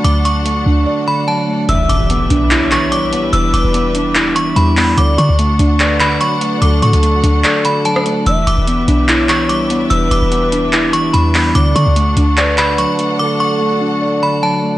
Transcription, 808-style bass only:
\new Staff \with { instrumentName = "808-style bass" } { \clef bass \time 4/4 \key e \dorian \tempo 4 = 146 d,4. d,8 r2 | e,,8 e,,16 e,,8. b,,2~ b,,8 | e,,8 e,,16 e,,2~ e,,16 e,4 | d,8 d16 d,8. d,4. r4 |
d,8 a,16 d,8. d,8 r2 | e,,8 e,,16 e,,8. b,,2~ b,,8 | e,,8 e,,16 e,,2~ e,,16 e,4 | d,8 d16 d,8. d,4.~ d,16 r8. |
r1 | }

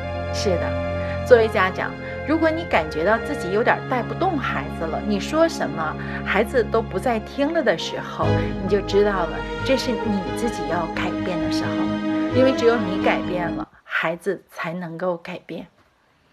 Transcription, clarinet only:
\new Staff \with { instrumentName = "Clarinet" } { \time 3/4 \key cis \dorian \tempo 4 = 66 d''4. aes'8 c''4 | ais'4 gis'8 r8 g'4 | g'4 eis'4. r8 | r2. |
r2. | }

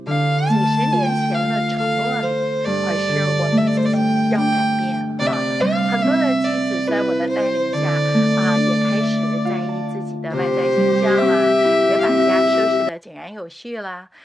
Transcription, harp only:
<<
  \new Staff \with { instrumentName = "Harp" } { \time 3/4 \key c \mixolydian \tempo 4 = 70 r2. | r2. | r2. | r4. e''16 d''16 f''16 a''8. |
r2. | }
  \new Staff \with { instrumentName = "Harp" } { \time 3/4 \key c \mixolydian d8 a8 f'4 a'4 | g,8 d8 a4 d'4 | c8 g8 c'4 e'4 | d8 a8 d'4 f'4 |
c8 g8 c'8 e'8 c'8 g'8 | }
>>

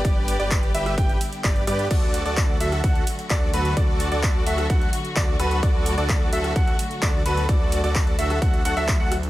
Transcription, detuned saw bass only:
\new Staff \with { instrumentName = "Detuned saw bass" } { \clef bass \time 4/4 \key d \major \tempo 4 = 129 g,,8. g,,8. g,,8 g,,8 r8 g,,8 g,8 | d,8. d,8. d,8 d,8 r8 d,8 d,8 | d,8. d,8. d,8 d,8 r8 d,8 d,8 | d,8. d,8. d,8 d,8 r8 d,8 d,8 |
d,8. d,8. d,8 d,8 d,16 d,8 d,8. | }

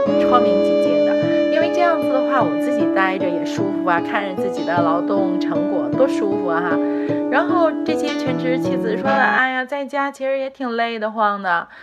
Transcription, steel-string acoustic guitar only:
\new Staff \with { instrumentName = "Steel-string acoustic guitar" } { \time 12/8 \key e \mixolydian \tempo 4. = 51 << { <gis d' e' gis'>8 e'8 d'8 e'8 gis'8 d'8 d'8 e'8 d'8 e'8 gis'8 b16 d'16 | d'8 e'8 d'8 e'8 gis'8 d'8 d'8 e'8 b16 d'4.~ d'16 | } \\ { e4 r8 e4 r8 e4 r8 e4 r8 | e4 r8 e4 r8 e4 r8 e8 fis8 gis8 | } >> }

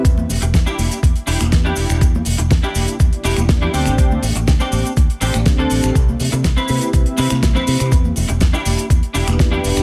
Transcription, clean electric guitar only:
\new Staff \with { instrumentName = "Clean electric guitar" } { \time 4/4 \key e \minor \tempo 4 = 122 r4 r16 <d' e' g'>8. r8 <d' e' g'>16 r8 <d' e' g'>8. | r4 r16 <d' e' g'>8. r8 <d' e' g'>16 r8 <d' e' g'>16 <c' d' g'>8~ | <c' d' g'>8 r8. <c' d' g'>8. r8 <c' d' g'>16 r8 <c' d' a'>8. | r4 r16 <c' e' b'>8. r8 <c' e' b'>16 r8 <c' e' b'>8. |
r4 r16 <d' e' g'>8. r8 <d' e' g'>16 r8 <d' e' g'>8. | }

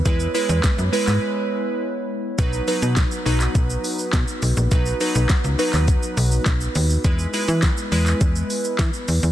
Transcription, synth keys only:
\new Staff \with { instrumentName = "Synth keys" } { \time 4/4 \key b \major \tempo 4 = 103 <gis e' b'>8 <gis e' b'>4 <gis e' b'>4. r4 | <fis dis' b'>8 <fis dis' b'>4 <fis dis' b'>4. r4 | <fis dis' b'>8 <fis dis' b'>4 <fis dis' b'>4. r4 | <gis e' b'>8 <gis e' b'>4 <gis e' b'>4. r4 | }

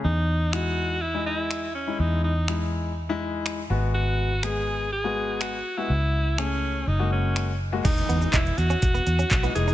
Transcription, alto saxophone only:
\new Staff \with { instrumentName = "Alto saxophone" } { \time 4/4 \key e \lydian \tempo 4 = 123 dis'4 fis'4 e'8 e'4 cis'8 | dis'8 dis'4 r2 r8 | fis'4 gis'4 gis'4 fis'8. e'16~ | e'4 cis'4 dis'8 cis'4 r8 |
dis'4 e'8 fis'2 gis'8 | }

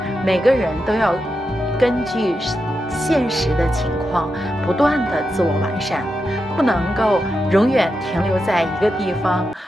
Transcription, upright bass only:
\new Staff \with { instrumentName = "Upright bass" } { \clef bass \time 2/4 \tempo 4 = 126 c,4 c,8 d,8 | d,4 a,,4 | d,4 a,,4 | ees,4 bes,,4 |
d,4 g,4 | c,4 g,4 | c,4 g,4 | c,4 g,4 |
c,4 g,4 | d,4 a,,4 | }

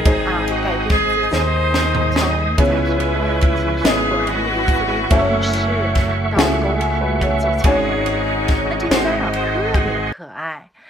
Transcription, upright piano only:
<<
  \new Staff \with { instrumentName = "Upright piano" } { \time 6/8 \key gis \phrygian \tempo 4. = 47 << { r2. | r2. | r2 gis''16 <fis' b'>16 <gis' cis'' fis''>16 <b' e''>16~ | <b' e''>16 r2 r8. | } \\ { <dis' gis' bis'>4 r8 <dis' gis' bis'>4 r8 | <b cis' e' gis' cis''>4 r8 <b cis' dis' e' gis' dis''>4 r8 | <a cis' e' fis' bis' cis''>4 r8 <gis a cis' e' fis' gis'>4 r8 | <gis cis' dis' fis' cis''>4 r8 <gis bis dis' fis' bis'>4 r8 | } >> }
  \new Staff \with { instrumentName = "Upright piano" } { \clef bass \time 6/8 \key gis \phrygian gis,4. r4. | cis4. r4. | r2. | gis,4. gis,4. | }
>>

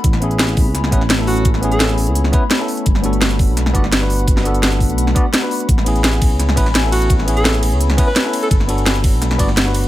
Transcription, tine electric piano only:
\new Staff \with { instrumentName = "Tine electric piano" } { \time 4/4 \key a \major \tempo 4 = 170 r8 <b cis' e' gis'>2 <b cis' e' b'>16 r8 <b cis' e' a'>8.~ | <b cis' e' a'>8 <b cis' e' gis'>2 <b cis' e' b'>16 r8 <b cis' e' a'>8. | r8 <b d' fis' a'>2 <b d' fis' d''>16 r8 <b d' fis' b'>8.~ | <b d' fis' b'>8 <b d' fis' a'>2 <b d' fis' d''>16 r8 <b d' fis' b'>8. |
r8 <b cis' e' gis'>2 <b cis' e' b'>16 r8 <b cis' e' a'>8.~ | <b cis' e' a'>8 <b cis' e' gis'>2 <b cis' e' b'>16 r8 <b cis' e' a'>8. | r8 <b d' fis' a'>2 <b d' fis' d''>16 r8 <b d' fis' b'>8. | }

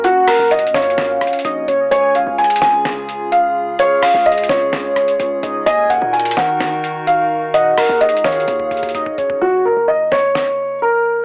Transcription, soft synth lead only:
\new Staff \with { instrumentName = "Soft synth lead" } { \time 4/4 \key fis \major \tempo 4 = 128 fis''4. eis''4. dis''8 cis''8 | gis''4 r2. | eis''4. cis''2 dis''8 | gis''4 r2. |
fis''4. eis''4. dis''8 cis''8 | r1 | }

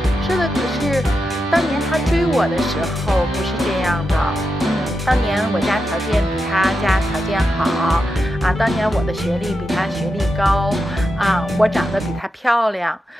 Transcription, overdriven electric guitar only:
\new Staff \with { instrumentName = "Overdriven electric guitar" } { \clef bass \time 4/4 \key g \mixolydian \tempo 4 = 118 <g, d g>4 <d a d'>8 <g, d>8 <g d' g'>4 <d a d'>4 | <e b e'>4 <g, d g>8 <g, d>8 <c g c'>4 <b, fis b>8 <g, d>8 | <g, d g>4 <d a d'>8 <g, d>8 <g d' g'>4 <d a d'>4 | <e b e'>4 <g, d g>8 <a, e a>4 <e b e'>4 <b, fis b>8 |
<g, d>8 <g, d>8 <g, e>8 <g, e>8 <g, f>8 <g, f>8 <g, e>8 <g, e>8 | <g, d>8 <g, d>8 <g, e>8 <g, e>8 <g, f>8 <g, f>8 <g, e>8 <g, e>8 | }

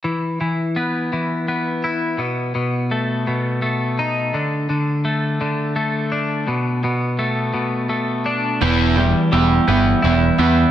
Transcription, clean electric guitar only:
\new Staff \with { instrumentName = "Clean electric guitar" } { \clef bass \time 3/4 \key e \minor \tempo 4 = 84 e8 e8 b8 e8 b8 e'8 | b,8 b,8 a8 b,8 a8 dis'8 | d8 d8 a8 d8 a8 d'8 | b,8 b,8 a8 b,8 a8 d'8 |
e8 g8 g8 b8 e'8 b8 | }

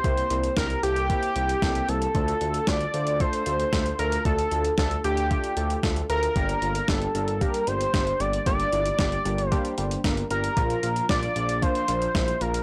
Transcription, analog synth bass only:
\new Staff \with { instrumentName = "Analog synth bass" } { \clef bass \time 4/4 \key d \minor \tempo 4 = 114 c,8 c,8 c,8 c,8. r16 c,8 c,8 c,8 | d,8 d,8 d,8 d,8. r16 d,8 d,8 d,8 | d,8 d,8 d,8 d,8. r16 d,8 d,8 d,8 | g,,8 g,,8 g,,8 g,,8. r16 g,,8 g,,8 g,,8 |
g,,8 g,,8 g,,8 g,,8. r16 g,,8 g,,8 g,,8 | bes,,8 bes,,8 bes,,8 bes,,8. r16 bes,,8 bes,,8 bes,,8 | }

